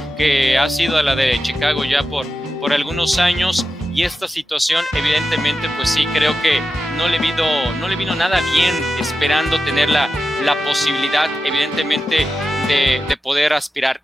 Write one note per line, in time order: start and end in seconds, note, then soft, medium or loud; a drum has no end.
0.00 0.17 D3 medium
0.00 0.19 A3 medium
0.00 0.20 D4 medium
0.00 0.19 F#4 medium
0.00 0.18 D5 medium
0.18 1.11 D2 medium
0.18 0.39 D3 medium
0.18 0.41 A3 soft
0.18 0.42 D4 soft
0.18 0.42 F#4 soft
0.18 0.42 D5 medium
0.18 kick medium
0.18 closed hi-hat medium
0.42 0.64 D3 medium
0.42 0.64 F#3 medium
0.42 0.65 A3 medium
0.42 0.65 D4 medium
0.42 0.65 F#4 medium
0.42 0.63 D5 medium
0.42 closed hi-hat medium
0.63 0.84 D3 medium
0.63 0.86 A3 soft
0.63 0.87 D4 soft
0.63 0.88 F#4 medium
0.63 0.87 D5 medium
0.63 closed hi-hat medium
0.86 1.07 D3 medium
0.86 1.10 A3 medium
0.86 1.10 D4 medium
0.86 1.10 F#4 medium
0.86 snare loud
0.86 closed hi-hat medium
0.90 1.09 D5 medium
1.08 1.27 A1 medium
1.08 1.29 D3 medium
1.08 1.33 D4 medium
1.08 1.33 F#4 medium
1.08 1.32 D5 medium
1.08 kick medium
1.08 closed hi-hat medium
1.12 1.32 A3 soft
1.32 1.50 D#2 loud
1.32 1.54 C3 medium
1.32 1.55 D#3 medium
1.32 1.54 G3 medium
1.32 1.54 A#3 medium
1.32 1.55 C4 medium
1.32 1.53 G4 loud
1.32 1.52 C5 loud
1.32 kick loud
1.32 closed hi-hat medium
1.53 1.90 A#1 medium
1.53 1.75 D#3 medium
1.53 1.77 A#3 soft
1.53 1.75 C4 medium
1.53 1.77 G4 medium
1.53 1.77 C5 medium
1.53 kick medium
1.53 closed hi-hat medium
1.76 1.97 D#3 medium
1.76 2.00 A#3 medium
1.76 2.00 C4 medium
1.76 1.99 G4 medium
1.76 1.98 C5 medium
1.76 snare medium
1.76 closed hi-hat medium
1.99 2.17 D#2 medium
1.99 2.20 D#3 medium
1.99 2.23 A#3 medium
1.99 2.22 C4 soft
1.99 2.23 G4 medium
1.99 2.22 C5 medium
1.99 kick medium
1.99 closed hi-hat medium
2.22 2.45 C3 medium
2.22 2.45 D#3 medium
2.22 2.46 A#3 medium
2.22 2.45 C4 medium
2.22 2.45 G4 medium
2.22 2.44 C5 medium
2.22 closed hi-hat medium
2.45 2.65 D#3 medium
2.45 2.67 A#3 medium
2.45 2.67 G4 medium
2.45 2.68 C5 medium
2.45 closed hi-hat medium
2.49 2.65 C4 soft
2.66 2.88 D#3 medium
2.66 2.90 A#3 medium
2.66 2.90 C4 medium
2.66 2.90 G4 medium
2.66 2.88 C5 medium
2.66 snare loud
2.66 closed hi-hat medium
2.90 3.08 D#2 medium
2.90 3.10 D#3 medium
2.90 3.13 A#3 medium
2.90 3.12 C4 soft
2.90 3.13 G4 medium
2.90 3.13 C5 soft
2.90 kick medium
2.90 closed hi-hat medium
3.12 3.30 F2 medium
3.12 3.35 F3 medium
3.12 3.34 A3 medium
3.12 3.35 C4 medium
3.12 3.36 F4 loud
3.12 3.35 A4 medium
3.12 3.34 C5 loud
3.12 kick loud
3.12 closed hi-hat medium
3.35 3.70 F2 medium
3.35 3.56 F3 medium
3.35 3.56 A3 medium
3.35 3.57 F4 soft
3.35 3.58 A4 medium
3.35 3.58 C5 medium
3.35 kick medium
3.35 closed hi-hat medium
3.56 3.80 F3 medium
3.56 3.78 A3 medium
3.56 3.81 F4 medium
3.56 3.80 A4 medium
3.56 3.79 C5 medium
3.56 snare loud
3.56 closed hi-hat medium
3.80 3.98 F2 medium
3.80 4.00 F3 medium
3.80 4.01 A3 medium
3.80 4.04 F4 soft
3.80 4.04 A4 medium
3.80 4.03 C5 medium
3.80 kick medium
3.80 closed hi-hat medium
4.03 kick loud
4.03 crash medium
4.72 4.92 C5 loud
4.92 5.11 A1 loud
4.92 5.63 A2 loud
4.92 5.62 E3 loud
4.92 5.16 A3 medium
4.92 5.17 B3 medium
4.92 5.17 E4 medium
4.92 5.15 A4 medium
4.92 8.29 B4 medium
4.92 5.14 B4 loud
4.92 8.29 A5 soft
4.92 10.10 E6 medium
4.92 kick loud
4.92 crash loud
5.14 5.68 A1 medium
5.14 5.38 E4 soft
5.14 5.39 A4 medium
5.14 5.61 B4 loud
5.19 5.38 B3 soft
5.38 5.61 A3 medium
5.38 5.62 B3 medium
5.38 5.62 E4 medium
5.38 5.61 A4 medium
5.38 snare loud
5.38 open hi-hat soft
5.59 6.27 A2 medium
5.59 6.29 E3 medium
5.59 6.28 A3 medium
5.59 6.03 A4 loud
5.59 5.84 A4 medium
5.63 5.84 B3 soft
5.63 5.84 E4 soft
5.83 6.36 A1 loud
5.83 6.06 A3 medium
5.83 6.07 B3 medium
5.83 6.07 E4 medium
5.83 6.06 A4 medium
5.83 kick loud
5.83 open hi-hat medium
6.04 6.52 A4 loud
6.04 6.30 A4 medium
6.09 6.29 B3 soft
6.09 6.30 E4 medium
6.28 6.73 A2 medium
6.28 6.74 E3 medium
6.28 6.52 A3 medium
6.28 6.52 B3 medium
6.28 6.52 E4 medium
6.28 6.50 A4 medium
6.28 snare loud
6.28 open hi-hat medium
6.50 6.69 A1 medium
6.50 6.74 E4 medium
6.50 6.72 F#4 medium
6.50 6.74 A4 medium
6.55 6.73 B3 soft
6.71 7.44 A1 loud
6.71 7.41 A2 medium
6.71 7.43 E3 medium
6.71 6.97 A3 medium
6.71 6.97 B3 medium
6.71 8.08 E4 medium
6.71 kick loud
6.71 open hi-hat medium
6.76 6.98 E4 medium
6.76 6.96 A4 medium
6.97 7.20 B3 soft
6.97 7.21 E4 medium
6.97 7.20 A4 medium
7.20 7.43 A3 medium
7.20 7.43 B3 medium
7.20 7.42 E4 medium
7.20 7.41 A4 medium
7.20 snare loud
7.20 open hi-hat soft
7.42 8.08 A2 medium
7.42 8.09 E3 medium
7.42 8.09 A3 medium
7.42 7.65 B3 medium
7.42 7.66 E4 medium
7.42 7.65 A4 medium
7.65 8.18 A1 loud
7.65 7.88 A3 medium
7.65 7.88 B3 medium
7.65 7.89 E4 medium
7.65 7.88 A4 medium
7.65 kick loud
7.65 open hi-hat medium
7.89 8.10 B3 soft
7.89 8.11 E4 medium
7.89 8.11 A4 medium
8.10 8.31 A2 medium
8.10 8.32 E3 medium
8.10 8.33 A3 medium
8.10 8.33 B3 medium
8.10 8.34 E4 medium
8.10 8.33 A4 medium
8.10 snare loud
8.10 open hi-hat medium
8.32 8.50 E1 loud
8.32 8.99 E2 medium
8.32 9.00 B2 medium
8.32 9.00 E3 medium
8.32 9.02 G3 medium
8.32 8.56 B3 soft
8.32 8.56 E4 medium
8.32 8.56 G4 soft
8.32 10.13 B4 medium
8.32 8.55 C5 loud
8.32 10.13 G5 medium
8.32 kick loud
8.55 8.73 E1 loud
8.55 8.78 E3 medium
8.55 8.79 G3 medium
8.55 8.79 B3 loud
8.55 9.13 E4 medium
8.55 8.78 E4 medium
8.55 9.14 G4 medium
8.55 8.77 G4 medium
8.55 9.14 B4 medium
8.55 8.78 B4 loud
8.55 open hi-hat medium
8.55 shaker medium
8.78 9.30 E1 medium
8.78 9.00 B3 soft
8.78 9.01 E4 medium
8.78 9.00 G4 soft
8.78 9.01 B4 loud
8.78 shaker medium
9.00 9.67 E2 medium
9.00 9.68 B2 medium
9.00 9.23 E3 medium
9.00 9.23 G3 medium
9.00 9.24 B3 medium
9.00 9.22 E4 medium
9.00 9.21 G4 medium
9.00 9.22 A4 medium
9.00 snare loud
9.00 open hi-hat soft
9.00 shaker medium
9.22 9.44 B3 soft
9.22 9.45 E4 soft
9.22 9.45 G4 medium
9.22 shaker medium
9.26 9.84 G4 loud
9.44 9.98 E1 loud
9.44 9.68 G3 medium
9.44 9.68 B3 medium
9.44 9.68 E4 medium
9.44 9.66 G4 medium
9.44 kick loud
9.44 open hi-hat medium
9.44 shaker medium
9.67 10.14 E2 medium
9.67 10.14 B2 medium
9.67 10.13 E3 medium
9.67 10.14 G3 medium
9.67 9.91 B3 soft
9.67 9.91 E4 medium
9.67 10.12 E4 medium
9.67 9.91 G4 medium
9.67 10.12 G4 medium
9.67 10.13 B4 medium
9.67 shaker medium
9.83 10.19 B4 medium
9.91 10.14 E3 medium
9.91 10.14 G3 medium
9.91 10.15 B3 medium
9.91 10.15 E4 medium
9.91 10.13 G4 medium
9.91 snare loud
9.91 open hi-hat medium
9.91 shaker loud
10.13 10.32 D2 medium
10.13 10.80 D3 loud
10.13 10.81 A3 medium
10.13 10.86 D4 medium
10.13 10.34 D4 soft
10.13 10.36 G4 medium
10.13 10.87 G4 medium
10.13 10.36 A4 medium
10.13 12.16 A4 medium
10.13 10.87 A4 medium
10.13 12.16 G5 medium
10.13 12.16 D6 medium
10.13 kick medium
10.13 shaker medium
10.17 10.43 A4 loud
10.35 10.59 D3 loud
10.35 10.59 G3 medium
10.35 10.59 D4 medium
10.35 10.58 G4 medium
10.35 10.57 A4 loud
10.42 11.75 G4 loud
10.58 10.80 D4 soft
10.58 10.80 G4 medium
10.58 10.81 A4 medium
10.80 11.04 D3 medium
10.80 11.04 G3 medium
10.80 11.49 A3 medium
10.80 11.04 D4 loud
10.80 11.04 G4 medium
10.80 11.03 A4 medium
11.04 11.26 D4 medium
11.04 11.26 G4 medium
11.04 11.27 A4 medium
11.26 11.49 G3 medium
11.26 11.50 D4 medium
11.26 11.49 G4 medium
11.26 11.47 A4 medium
11.48 11.95 A3 medium
11.48 11.93 D4 loud
11.48 11.71 D4 medium
11.48 11.93 G4 loud
11.48 11.72 G4 medium
11.48 11.72 A4 medium
11.48 11.94 A4 loud
11.53 11.95 D3 medium
11.72 11.95 D3 medium
11.72 11.95 G3 medium
11.72 11.95 D4 medium
11.72 11.95 G4 medium
11.72 11.93 A4 loud
11.72 11.93 D5 medium
11.72 snare medium
11.94 12.18 D4 medium
11.94 12.18 G4 soft
11.94 12.17 A4 medium
11.94 12.15 A5 medium
11.94 snare medium
12.07 snare medium
12.17 12.71 G1 loud
12.17 12.40 G2 loud
12.17 12.62 D3 loud
12.17 12.41 E3 medium
12.17 12.41 G3 loud
12.17 12.41 B3 loud
12.17 12.40 D4 medium
12.17 12.39 E4 medium
12.17 12.39 G4 medium
12.17 12.39 G4 loud
12.17 13.13 B4 medium
12.17 12.39 B4 loud
12.17 13.13 G5 medium
12.17 13.13 E6 medium
12.17 kick loud
12.17 crash loud
12.17 crash medium
12.17 shaker medium
12.40 12.63 G3 soft
12.40 12.63 B3 medium
12.40 12.64 D4 medium
12.40 12.63 G4 medium
12.40 12.82 A4 loud
12.40 shaker medium
12.51 12.66 E4 medium
12.51 12.66 G4 medium
12.51 12.67 B4 medium
12.63 12.86 G2 medium
12.63 13.09 D3 medium
12.63 12.86 E3 medium
12.63 12.86 G3 medium
12.63 12.86 B3 medium
12.63 12.86 D4 medium
12.63 12.84 G4 medium
12.63 snare medium
12.63 crash medium
12.63 shaker medium
12.75 13.13 E4 medium
12.75 13.13 G4 medium
12.75 13.13 B4 medium
12.86 13.04 G1 medium
12.86 13.08 G3 medium
12.86 13.09 B3 soft
12.86 13.09 D4 soft
12.86 13.08 G4 medium
12.86 kick medium
12.86 shaker medium
13.08 13.13 G1 medium
13.08 13.13 G3 medium
13.08 13.13 B3 medium
13.08 13.13 D4 medium
13.08 13.13 B4 loud
13.08 kick loud
13.08 crash medium
13.08 shaker medium